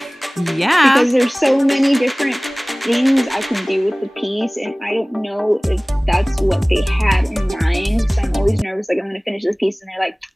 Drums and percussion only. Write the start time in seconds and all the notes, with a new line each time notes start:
0.12 closed hi-hat
0.23 snare, clap, closed hi-hat, shaker
0.37 shaker
0.48 clap, closed hi-hat
0.61 shaker
0.72 clap, closed hi-hat, shaker
0.86 shaker
0.97 clap, closed hi-hat
1.10 closed hi-hat
1.21 snare, clap, closed hi-hat, shaker
1.35 shaker
1.46 clap, closed hi-hat
1.59 closed hi-hat, shaker
1.70 clap, closed hi-hat, shaker
1.84 snare, clap, shaker
1.95 clap, closed hi-hat
2.09 clap
2.20 snare, clap, closed hi-hat, shaker
2.33 clap, shaker
2.44 clap, closed hi-hat
2.58 clap, shaker
2.69 clap, closed hi-hat, shaker
2.82 clap, shaker
2.93 clap, closed hi-hat
3.07 clap, closed hi-hat
3.18 snare, clap, closed hi-hat, shaker
3.32 clap, shaker
3.43 clap, closed hi-hat
3.56 clap, shaker
5.64 kick, closed hi-hat, percussion blips, shaker
5.77 snare, shaker
5.89 closed hi-hat
6.13 kick, snare, closed hi-hat, shaker
6.27 percussion blips, shaker
6.38 closed hi-hat
6.51 percussion blips, shaker
6.62 kick, closed hi-hat, shaker
6.76 shaker
6.87 closed hi-hat
7.01 closed hi-hat
7.12 finger snap, kick, snare, closed hi-hat, shaker
7.25 shaker
7.36 closed hi-hat, percussion blips
7.50 shaker
7.61 kick, closed hi-hat, shaker
7.74 snare, shaker
7.85 closed hi-hat, open hi-hat
7.99 closed hi-hat
8.10 kick, snare, closed hi-hat, shaker
8.23 percussion blips, shaker
8.34 closed hi-hat
8.48 shaker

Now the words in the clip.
Yeah. Because there's so many different things i could do with the piece and i don't know if that's what they had in mind. So i'm always nervous like i'm going to finish this piece and they're like